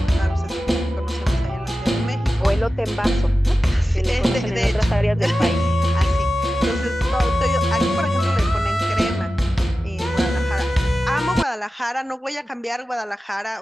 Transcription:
0.08 E2 E4, kick, snare, closed hi-hat
0.30 G4
0.48 B4, muted upright bass stroke, snare, closed hi-hat
0.67 D2, snare, closed hi-hat
1.08 snare, closed hi-hat
1.26 B1 E4, kick, snare, closed hi-hat
1.49 G4
1.67 G#4, snare, closed hi-hat
1.85 A1, snare, closed hi-hat
2.26 kick, snare, closed hi-hat
2.45 G#1, kick, snare, closed hi-hat
2.85 snare, closed hi-hat
3.04 F#1, snare, closed hi-hat
3.44 snare, closed hi-hat
3.64 E1, kick, snare, closed hi-hat
4.04 snare, closed hi-hat
4.23 B1, snare, closed hi-hat
4.63 kick, snare, closed hi-hat
4.83 A1, kick, snare, closed hi-hat
5.22 C#5, snare, closed hi-hat
5.41 E2, snare, closed hi-hat
5.82 snare, closed hi-hat
6.01 C#2 C#5, kick, snare, closed hi-hat
6.42 snare, closed hi-hat
6.61 D2 B4, snare, closed hi-hat
7.01 C#5, kick, snare, closed hi-hat
7.20 E2, kick, snare, closed hi-hat
7.61 snare, closed hi-hat
7.79 F#2, snare, closed hi-hat
8.20 E5, snare, closed hi-hat
8.39 G2 E5, kick, snare, closed hi-hat
8.79 snare, closed hi-hat
8.98 F#2, snare, closed hi-hat
9.38 kick, snare, closed hi-hat
9.58 E2, kick, snare, closed hi-hat
9.98 B4, snare, closed hi-hat
10.17 C#2, snare, closed hi-hat
10.57 snare, closed hi-hat
10.76 B1 B4, kick, snare, closed hi-hat
11.17 A#4, snare, closed hi-hat
11.35 G#1, snare, closed hi-hat

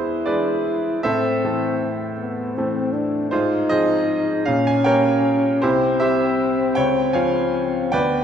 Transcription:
Already playing: E2 E3 G#3 D4 E4 G#4 B4 C5
0.26 E3 G#3 D4 G#4 B4 D5
1.03 A2 C4 A4 C5 E5
1.45 E3 A3 C4
2.18 B3
2.56 E3 A3 C4
2.93 D4
3.31 G#2 D#4 F4 G#4 C5
3.69 F3 C4 G#4 C5 D#5
4.45 A#2 C#4 F5
4.67 G#5
4.84 G3 A#3 C#4 A#4 C#5 G5
5.62 C2 C4 E4 G4 C5
6.00 G3 C4 G4 C5 E5
6.75 C#2 C#5 G5
7.13 F3 C#4 F4 C#5 F5 G#5
7.92 D2 B3 B4 D5 G5

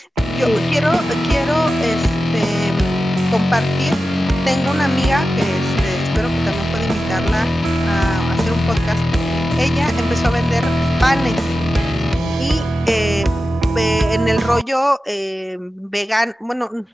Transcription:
0.17 E2 B2 E3, kick, open hi-hat
0.54 E2 B2 E3, open hi-hat
0.91 E2 B2 E3 E4, snare, open hi-hat
1.29 E2 B2 E3 B3, kick, open hi-hat
1.67 E2 B2 E3 E4, open hi-hat
2.04 E2 B2 E3, kick, open hi-hat
2.41 E2 B2 E3 B3, snare, open hi-hat
2.79 F#2 C#3 F#3, kick, open hi-hat
3.16 F#2 C#3 F#3, open hi-hat
3.51 F#2 C#3 F#3
3.56 open hi-hat
3.90 F#2 C#3 F#3 C#4, snare, open hi-hat
4.27 F#2 C#3 F#3 A#3, kick, open hi-hat
4.64 F#2 C#3 F#3 C#4, open hi-hat
5.01 F#2 C#3 F#3, kick, open hi-hat
5.39 F#2 C#3 F#3 A#3, snare, open hi-hat
5.76 F#2 C#3 F#3 G#4, kick, open hi-hat
6.13 E1 E2 B2 E3, kick, open hi-hat
6.51 E1 E2 B2 E3, open hi-hat
6.89 E1 E2 B2 E3 E4, snare, open hi-hat
7.26 E1 E2 B2 E3 B3, kick, open hi-hat
7.63 E1 E2 B2 E3 E4, open hi-hat
8.02 E1 E2 B2 E3, kick, open hi-hat
8.38 E1 E2 B2 E3 B3, snare, open hi-hat
8.75 E1 E2 B2 E3 G#4, kick, open hi-hat
9.13 E1 E2 B2 E3, kick, open hi-hat
9.51 E1 E2 B2 E3, open hi-hat
9.88 E1 E2 B2 E3 E4, snare, open hi-hat
10.24 E1 E2 B2 E3 B3, kick, open hi-hat
10.62 E1 E2 B2 E3 E4, open hi-hat
10.81 snare
11.00 B1 E2 B2 E3, kick, open hi-hat
11.37 E1 E2 B2 E3 B3, snare, open hi-hat
11.75 D2 E2 B2 E3 G#4, kick, open hi-hat
12.12 E1 E3, kick, crash
12.49 E1 B3, kick, open hi-hat
12.87 E1 E3, snare, open hi-hat
13.24 E1 B3, kick, open hi-hat
13.62 E1 E3, kick, open hi-hat
13.99 E1 E4, kick, open hi-hat
14.37 E1 B3, snare, open hi-hat

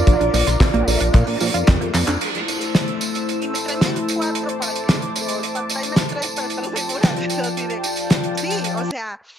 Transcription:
Already playing: F4 A#4 D5
0.07 A#1 F3, kick, closed hi-hat, tambourine
0.20 A#1 D4, closed hi-hat
0.34 A#1 F3, open hi-hat, tambourine
0.47 A#1 F4, snare, closed hi-hat, tambourine
0.60 A#1 F3, kick, snare, clap, open hi-hat
0.74 A#1 A#3, closed hi-hat
0.87 A#1 F3, open hi-hat, tambourine
1.00 A#1 D4, closed hi-hat, tambourine
1.14 A#2 F3, kick, clap, closed hi-hat, tambourine
1.27 A#2 D4, open hi-hat
1.40 A#2 F3, open hi-hat, tambourine
1.54 F2 F4, closed hi-hat, tambourine
1.67 F2 F3, kick, snare, clap, closed hi-hat, tambourine
1.81 F2 A#3, closed hi-hat
1.94 F2 F3, clap, open hi-hat, tambourine
2.07 F2 D4, clap, closed hi-hat, tambourine
2.21 A3 E4 C5 A5 E6, closed hi-hat, crash, tambourine
2.35 closed hi-hat
2.48 closed hi-hat, tambourine
2.61 closed hi-hat, tambourine
2.75 snare, closed hi-hat, tambourine
2.88 closed hi-hat
3.01 closed hi-hat, tambourine
3.15 closed hi-hat, tambourine
3.29 closed hi-hat, tambourine
3.42 closed hi-hat
3.55 closed hi-hat, tambourine
3.68 closed hi-hat, tambourine
3.81 snare, closed hi-hat, tambourine
3.96 closed hi-hat
4.08 closed hi-hat, tambourine
4.22 closed hi-hat, tambourine
4.35 D6, closed hi-hat, tambourine
4.49 closed hi-hat
4.62 closed hi-hat, tambourine
4.75 closed hi-hat, tambourine
4.89 snare, closed hi-hat, tambourine
5.02 closed hi-hat
5.16 closed hi-hat, tambourine
5.28 closed hi-hat, tambourine
5.43 closed hi-hat, tambourine
5.55 closed hi-hat
5.70 closed hi-hat, tambourine
5.83 closed hi-hat, tambourine
5.96 snare, closed hi-hat, tambourine
6.09 closed hi-hat
6.22 closed hi-hat, tambourine
6.36 closed hi-hat, tambourine
6.50 F3 F4 D5 G5, closed hi-hat, tambourine
6.64 closed hi-hat
6.76 closed hi-hat, tambourine
6.89 closed hi-hat, tambourine
7.03 snare, closed hi-hat, tambourine
7.16 closed hi-hat
7.30 closed hi-hat, tambourine
7.44 closed hi-hat, tambourine
7.57 closed hi-hat, tambourine
7.70 closed hi-hat
7.84 closed hi-hat, tambourine
7.96 closed hi-hat, tambourine
8.10 snare, closed hi-hat, tambourine
8.24 closed hi-hat
8.37 closed hi-hat, tambourine
8.50 closed hi-hat, tambourine
8.64 closed hi-hat, tambourine
8.77 closed hi-hat

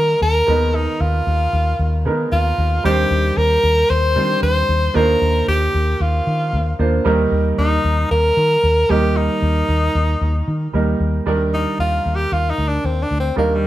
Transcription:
Already playing: D#3 G3 A#3 D#4 A#4
0.22 D#2 A#4
0.47 D#2 D#3 G#3 B3 D#4 A#4
0.75 D#4
1.00 D#2 F4
1.27 D#2
1.53 D#2
1.79 D#2
2.05 D#3 G#3 B3 D#4 A#4
2.32 D#2 F4
2.58 D#2
2.84 D#2 D#3 G3 C4 D4 G4 C5
3.11 D#2
3.37 D#2 A#4
3.63 D#2
3.90 D#2 C5
4.15 D#3 G3 C4 D4 C5
4.42 D#2 C5
4.69 D#2
4.94 D#2 D#3 A#3 D4 F4 A#4 C5
5.22 D#2
5.48 D#2 G4
5.74 D#2
6.00 D#2 F4
6.27 D#3
6.53 D#2
6.79 D#2 A#3 D4 F4 C5
7.05 D#2 D#3 G3 A#3 D#4 A#4
7.32 D#2
7.58 D#2 D#4
7.84 D#2
8.11 D#2 A#4
8.37 D#3
8.63 D#2
8.89 D#2 D#3 G3 A#3 D#4 G4 A#4
9.17 D#4
9.42 D#2
9.69 D#2
9.95 D#2
10.21 D#2
10.48 D#3
10.73 D#2 G3 A#3 D#4 A#4
11.00 D#2
11.26 D#2 D#3 G3 D4 D#4 A#4
11.54 D#4
11.79 D#2 F4
12.06 D#2
12.15 G4
12.32 D#2 F4
12.50 D#4
12.58 D2
12.68 D4
12.84 D#2 C4
13.03 D4
13.11 D2
13.20 C4
13.36 D#2 D#3 G3 A#3 D4 D#4 A#4
13.55 G3

